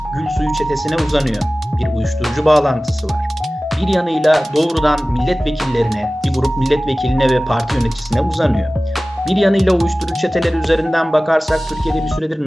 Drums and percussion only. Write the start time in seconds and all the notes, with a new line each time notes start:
0.57 closed hi-hat
0.88 closed hi-hat
0.99 clap, closed hi-hat
1.09 closed hi-hat
1.20 closed hi-hat
1.27 closed hi-hat
1.34 closed hi-hat
1.41 closed hi-hat
1.62 closed hi-hat
2.25 clap, closed hi-hat
2.56 closed hi-hat
2.88 closed hi-hat
2.99 closed hi-hat
3.09 closed hi-hat
3.30 closed hi-hat
3.37 closed hi-hat
3.44 closed hi-hat
3.72 clap
3.93 closed hi-hat
4.24 closed hi-hat
4.35 clap, closed hi-hat
4.45 closed hi-hat
4.56 closed hi-hat, open hi-hat
4.63 closed hi-hat
4.70 closed hi-hat
4.77 closed hi-hat
4.98 closed hi-hat
5.61 clap, closed hi-hat
5.92 closed hi-hat
6.24 closed hi-hat
6.34 closed hi-hat
6.45 closed hi-hat
6.66 closed hi-hat
7.29 closed hi-hat
7.60 closed hi-hat
7.71 clap, closed hi-hat
7.81 closed hi-hat
7.92 closed hi-hat
7.99 closed hi-hat
8.06 closed hi-hat
8.13 closed hi-hat
8.34 closed hi-hat
8.96 clap, closed hi-hat
9.28 closed hi-hat
9.59 closed hi-hat
9.70 closed hi-hat
9.80 closed hi-hat
10.01 closed hi-hat
10.08 closed hi-hat
10.15 closed hi-hat
10.43 clap
10.64 kick, snare
11.48 closed hi-hat, crash
11.69 closed hi-hat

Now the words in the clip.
gül suyu çetesine uzanıyor. Bir uyuşturucu bağlantısı var bir yanıyla doğrudan milletvekillerine, bir grup milletvekiline ve parti yöneticisine uzanıyor. Bir yanıyla uyuşturucu çeteleri üzerinden bakarsak Türkiye'de bir süredir